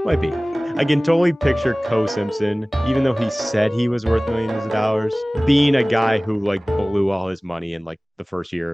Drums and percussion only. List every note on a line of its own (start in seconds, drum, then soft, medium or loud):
0.11 frame drum medium
0.11 tombak dum medium
0.33 tombak tek medium
0.33 frame drum medium
0.44 tombak ka soft
0.55 tombak tek medium
0.55 frame drum medium
0.77 tombak tek medium
0.77 frame drum medium
0.99 tombak ka soft
1.09 tombak ka soft
1.21 tombak ka soft
1.42 frame drum medium
1.42 tombak dum medium
1.64 tombak tek medium
1.64 frame drum medium
1.75 tombak ka soft
1.86 tombak tek medium
1.86 frame drum medium
2.07 tombak tek medium
2.07 frame drum medium
2.41 tombak ka soft
2.52 tombak ka soft
2.73 tombak dum medium
2.73 frame drum medium
2.95 tombak tek medium
2.95 frame drum medium
3.06 tombak ka soft
3.17 tombak tek medium
3.17 frame drum medium
3.39 tombak tek medium
3.39 frame drum medium
3.73 tombak ka soft
3.84 tombak ka soft
4.06 frame drum medium
4.06 tombak dum medium
4.28 tombak tek medium
4.28 frame drum medium
4.39 tombak ka soft
4.49 tombak tek medium
4.49 frame drum medium
4.71 tombak tek medium
4.71 frame drum medium
5.05 tombak ka soft
5.15 tombak ka soft
5.37 frame drum medium
5.37 tombak dum medium
5.58 tombak tek medium
5.58 frame drum medium
5.70 tombak ka soft
5.80 tombak tek medium
5.80 frame drum medium
6.02 tombak tek medium
6.02 frame drum medium
6.24 tombak tek medium
6.35 tombak ka medium
6.46 tombak tek medium
6.57 tombak ka medium
6.68 frame drum medium
6.68 tombak dum medium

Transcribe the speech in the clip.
might be. I can totally picture Ko Simpson, even though he said he was worth millions of dollars, being a guy who like blew all his money in like the first year